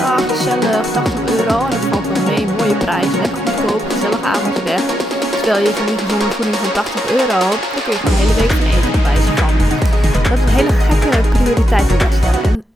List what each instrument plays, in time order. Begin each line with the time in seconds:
Already playing: analog synth pad D#3 B3 D#4 F#4
0.07 synth arpeggio sound B3, digital synth lead F#4, supersaw synth F#4, closed hi-hat
0.18 synth arpeggio sound F#3, supersaw synth F#4, digital synth lead F#4, snare, closed hi-hat
0.29 supersaw synth F#4 A#4, digital synth lead A#4, synth arpeggio sound B4, closed hi-hat
0.40 synth arpeggio sound D#4, digital synth lead F#4, supersaw synth F#4, open hi-hat, mid tom
0.51 supersaw synth F#4, digital synth lead F#4, synth arpeggio sound C#5, closed hi-hat
0.62 synth arpeggio sound F#3, supersaw synth B3 G#4, digital synth lead G#4, snare, closed hi-hat
0.73 synth arpeggio sound C#4, supersaw synth F#4, digital synth lead F#4, closed hi-hat
0.84 synth arpeggio sound F#3, supersaw synth F#4, digital synth lead F#4, open hi-hat
0.95 synth arpeggio sound B3, supersaw synth F#4, digital synth lead F#4, closed hi-hat, mid tom
1.06 analog synth pad B2 G#3 C#4 F#4, synth arpeggio sound F#3, supersaw synth A#4 C#5, digital synth lead C#5, kick, snare, closed hi-hat, riser
1.17 supersaw synth C#4, digital synth lead C#4, synth arpeggio sound G#4, closed hi-hat
1.28 synth arpeggio sound B3, supersaw synth C#4, digital synth lead C#4, snare, open hi-hat
1.39 synth arpeggio sound F#3, supersaw synth A#4 C#5, digital synth lead C#5, closed hi-hat
1.50 supersaw synth C#4, digital synth lead C#4, synth arpeggio sound F#4, kick, snare, closed hi-hat
1.61 synth arpeggio sound B3, digital synth lead C#4, supersaw synth C#4, closed hi-hat
1.71 synth arpeggio sound F#3, supersaw synth C#5 F5, digital synth lead F5, snare, open hi-hat
1.82 synth arpeggio sound G#3, digital synth lead C#4, supersaw synth C#4, closed hi-hat
1.93 synth arpeggio sound F#3, supersaw synth A#4 C#5, digital synth lead C#5, kick, snare, closed hi-hat
2.04 digital synth lead C#4, supersaw synth C#4, synth arpeggio sound G#4, closed hi-hat
2.15 synth arpeggio sound B3, digital synth lead C#4, supersaw synth C#4, snare, open hi-hat, mid tom
2.26 synth arpeggio sound F#3, supersaw synth A#4 C#5, digital synth lead C#5, closed hi-hat, mid tom
2.37 digital synth lead C#4, supersaw synth C#4, synth arpeggio sound F#4, kick, snare, closed hi-hat
2.48 synth arpeggio sound B3, digital synth lead C#4, supersaw synth C#4, closed hi-hat
2.59 synth arpeggio sound F#3, supersaw synth C#5 F5, digital synth lead F5, snare, open hi-hat, mid tom
2.70 synth arpeggio sound G#3, digital synth lead C#4, supersaw synth C#4, closed hi-hat
2.81 synth arpeggio sound F#3, analog synth pad B3, supersaw synth A#4 C#5, digital synth lead C#5, kick, snare, closed hi-hat
2.92 digital synth lead C#4, supersaw synth C#4, synth arpeggio sound G#4, closed hi-hat
3.03 synth arpeggio sound B3, digital synth lead C#4, supersaw synth C#4, snare, open hi-hat, mid tom
3.14 synth arpeggio sound F#3, supersaw synth A#4 C#5, digital synth lead C#5, closed hi-hat, mid tom
3.25 supersaw synth C#4, synth arpeggio sound F#4, kick, snare, closed hi-hat
3.36 synth arpeggio sound B3, digital synth lead C#4, supersaw synth C#4, closed hi-hat
3.47 synth arpeggio sound F#3, supersaw synth C#5 F5, digital synth lead F5, snare, open hi-hat
3.57 synth arpeggio sound G#3, digital synth lead C#4, supersaw synth C#4, closed hi-hat
3.68 synth arpeggio sound F#3, supersaw synth A#4 C#5, digital synth lead C#5, kick, snare, closed hi-hat
3.79 digital synth lead C#4, supersaw synth C#4, synth arpeggio sound G#4, closed hi-hat
3.90 synth arpeggio sound B3, digital synth lead C#4, supersaw synth C#4, snare, open hi-hat
4.01 synth arpeggio sound F#3, supersaw synth A#4 C#5, digital synth lead C#5, closed hi-hat
4.12 digital synth lead C#4, supersaw synth C#4, synth arpeggio sound F#4, kick, snare, closed hi-hat
4.23 synth arpeggio sound B3, digital synth lead C#4, supersaw synth C#4, closed hi-hat
4.34 synth arpeggio sound F#3, supersaw synth C#5 F5, digital synth lead F5, snare, open hi-hat
4.45 synth arpeggio sound G#3, digital synth lead C#4, supersaw synth C#4, closed hi-hat, mid tom
4.56 analog synth pad A#2 C#4 F4, synth arpeggio sound F3, supersaw synth A#4 C#5, digital synth lead C#5, kick, snare, closed hi-hat
4.67 digital synth lead C#4, supersaw synth C#4, synth arpeggio sound G#4, snare, closed hi-hat
4.78 synth arpeggio sound A#3, digital synth lead C#4, supersaw synth C#4, snare, open hi-hat
4.89 synth arpeggio sound F3, supersaw synth A#4 C#5, digital synth lead C#5, snare, closed hi-hat
5.00 synth arpeggio sound F3, supersaw synth A#4 C#5, digital synth lead C#5, kick, snare, closed hi-hat
5.11 digital synth lead C#4, supersaw synth C#4, synth arpeggio sound G#4, snare, closed hi-hat
5.22 synth arpeggio sound A#3, digital synth lead C#4, supersaw synth C#4, snare, open hi-hat
5.33 synth arpeggio sound F3, supersaw synth A#4 C#5, digital synth lead C#5, snare, closed hi-hat
5.43 synth arpeggio sound F3, supersaw synth A#4 C#5, digital synth lead C#5, kick, snare, closed hi-hat
5.55 digital synth lead C#4, supersaw synth C#4, synth arpeggio sound G#4, snare, closed hi-hat
5.66 synth arpeggio sound A#3, digital synth lead C#4, supersaw synth C#4, snare, open hi-hat, mid tom
5.76 synth arpeggio sound F3, supersaw synth A#4 C#5, digital synth lead C#5, snare, closed hi-hat, mid tom
5.88 synth arpeggio sound F3, supersaw synth A#4 C#5, digital synth lead C#5, kick, snare, closed hi-hat
5.99 digital synth lead C#4, supersaw synth C#4, synth arpeggio sound G#4, snare, closed hi-hat
6.09 synth arpeggio sound A#3, digital synth lead C#4, supersaw synth C#4, snare, open hi-hat, mid tom
6.20 synth arpeggio sound F3, supersaw synth A#4 C#5, digital synth lead C#5, snare, closed hi-hat
6.31 synth arpeggio sound F3, analog synth pad D#4, supersaw synth A#4 C#5, digital synth lead C#5, kick, snare, closed hi-hat
6.42 digital synth lead C#4, supersaw synth C#4, synth arpeggio sound G#4, snare, closed hi-hat
6.53 synth arpeggio sound F3, supersaw synth A#4 C#5, digital synth lead C#5, snare, open hi-hat, mid tom
6.64 digital synth lead C#4, supersaw synth C#4, synth arpeggio sound G#4, snare, closed hi-hat, mid tom
6.75 synth arpeggio sound F3, supersaw synth A#4 C#5, digital synth lead C#5, kick, snare, closed hi-hat
6.86 digital synth lead C#4, supersaw synth C#4, synth arpeggio sound G#4, snare, closed hi-hat
6.97 synth arpeggio sound F3, supersaw synth A#4 C#5, digital synth lead C#5, kick, snare, open hi-hat
7.08 digital synth lead C#4, supersaw synth C#4, synth arpeggio sound G#4, snare, closed hi-hat
7.19 synth arpeggio sound F3, supersaw synth A#4 C#5, digital synth lead C#5, kick, snare, closed hi-hat
7.30 digital synth lead C#4, supersaw synth C#4, synth arpeggio sound G#4, snare, closed hi-hat
7.41 synth arpeggio sound F3, supersaw synth A#4 C#5, digital synth lead C#5, snare, open hi-hat, mid tom
7.52 supersaw synth C#4, digital synth lead C#4, synth arpeggio sound G#4, snare, closed hi-hat
7.63 synth arpeggio sound F3, snare
7.74 synth arpeggio sound G#4, snare
7.85 synth arpeggio sound F3
7.92 synth arpeggio sound G#4, snare
8.07 analog synth pad B2 G#3 D#4 G#4, synth arpeggio sound G#3, supersaw synth G#4 B4, digital synth lead B4, kick, closed hi-hat, ride, crash, downlifter
8.18 digital synth lead D#4, supersaw synth D#4, synth arpeggio sound D#5, closed hi-hat
8.28 analog synth bass G#1, digital synth lead D#4, synth arpeggio sound D#4, supersaw synth D#4, open hi-hat
8.39 analog synth bass F#1, synth arpeggio sound G#3, supersaw synth G#4 B4, digital synth lead B4, clap, closed hi-hat
8.50 digital synth lead D#4, supersaw synth D#4, synth arpeggio sound B4, kick, clap, closed hi-hat, ride
8.61 digital synth lead D#4, synth arpeggio sound D#4, supersaw synth D#4, closed hi-hat
8.72 analog synth bass G#1, synth arpeggio sound G#3, supersaw synth B4 D#5, digital synth lead D#5, open hi-hat
8.83 synth arpeggio sound B3, digital synth lead D#4, supersaw synth D#4, closed hi-hat
8.94 synth arpeggio sound G#3, digital synth lead D#4, supersaw synth D#4, kick, closed hi-hat, ride
9.05 supersaw synth B4 D#5, digital synth lead D#5, synth arpeggio sound D#5, closed hi-hat
9.16 analog synth bass G#1, digital synth lead D#4, synth arpeggio sound D#4, supersaw synth D#4, open hi-hat
9.27 synth arpeggio sound G#3, digital synth lead D#4, supersaw synth D#4, closed hi-hat, mid tom
9.38 supersaw synth G#4 B4, digital synth lead B4, synth arpeggio sound B4, kick, clap, closed hi-hat, ride
9.49 digital synth lead D#4, synth arpeggio sound D#4, supersaw synth D#4, closed hi-hat
9.60 analog synth bass F#1, synth arpeggio sound G#3, digital synth lead D#4, supersaw synth D#4, open hi-hat, mid tom
9.71 synth arpeggio sound B3, digital synth lead D#4, supersaw synth D#4, closed hi-hat, mid tom
9.82 synth arpeggio sound G#3, analog synth pad A#4, supersaw synth B4 D#5, digital synth lead D#5, kick, closed hi-hat, ride
9.93 digital synth lead G#4, supersaw synth G#4, synth arpeggio sound D#5, closed hi-hat
10.04 analog synth bass G#1, synth arpeggio sound D#4, digital synth lead G#4, supersaw synth G#4, open hi-hat, mid tom
10.15 analog synth bass F#1, synth arpeggio sound G#3, supersaw synth B4 D#5, digital synth lead D#5, clap, closed hi-hat, mid tom
10.26 digital synth lead G#4, supersaw synth G#4, synth arpeggio sound B4, kick, clap, closed hi-hat, ride
10.36 synth arpeggio sound D#4, supersaw synth G#4, digital synth lead G#4, closed hi-hat
10.47 analog synth bass G#1, synth arpeggio sound G#3, supersaw synth D#5 F#5, digital synth lead F#5, open hi-hat
10.58 synth arpeggio sound B3, supersaw synth G#4, digital synth lead G#4, closed hi-hat
10.69 synth arpeggio sound G#3, supersaw synth G#4, digital synth lead G#4, kick, closed hi-hat, ride
10.80 synth arpeggio sound D#5, supersaw synth D#5 F#5, digital synth lead F#5, closed hi-hat
10.91 analog synth bass G#1, synth arpeggio sound D#4, digital synth lead G#4, supersaw synth G#4, open hi-hat, mid tom
11.02 synth arpeggio sound G#3, digital synth lead G#4, supersaw synth G#4, clap, closed hi-hat
11.13 synth arpeggio sound B4, supersaw synth B4 D#5, digital synth lead D#5, kick, clap, closed hi-hat, ride
11.24 synth arpeggio sound D#4, digital synth lead G#4, supersaw synth G#4, closed hi-hat
11.35 analog synth bass F#1, synth arpeggio sound G#3, digital synth lead G#4, supersaw synth G#4, open hi-hat
11.46 synth arpeggio sound B3, digital synth lead G#4, supersaw synth G#4, closed hi-hat
11.57 analog synth pad C#3 B3 D#4 F#4, synth arpeggio sound F#3, supersaw synth A#4 C#5, digital synth lead C#5, kick, closed hi-hat, ride
11.68 digital synth lead F#4, supersaw synth F#4, synth arpeggio sound B4, closed hi-hat
11.79 analog synth bass B1, synth arpeggio sound C#4, digital synth lead F#4, supersaw synth F#4, open hi-hat
11.90 analog synth bass F#1, synth arpeggio sound F#3, supersaw synth A#4 C#5, digital synth lead C#5, clap, closed hi-hat
12.01 synth arpeggio sound F#4, digital synth lead F#4, supersaw synth F#4, kick, clap, closed hi-hat, ride
12.12 synth arpeggio sound C#4, digital synth lead F#4, supersaw synth F#4, closed hi-hat
12.23 analog synth bass B1, synth arpeggio sound F#3, supersaw synth D#5 F#5, digital synth lead F#5, open hi-hat
12.34 synth arpeggio sound B3, digital synth lead F#4, supersaw synth F#4, closed hi-hat
12.45 synth arpeggio sound F#3, digital synth lead F#4, supersaw synth F#4, kick, closed hi-hat, ride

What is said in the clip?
ah, gezellig, 80 euro, dat valt wel mee, mooie prijs, lekker goedkoop, gezellig avondje weg. Terwijl je van die gezonde voeding van 80 euro, daar kun je gewoon een hele week van eten bewijzen van. Dat is een hele gekke prioriteit die wij stellen. En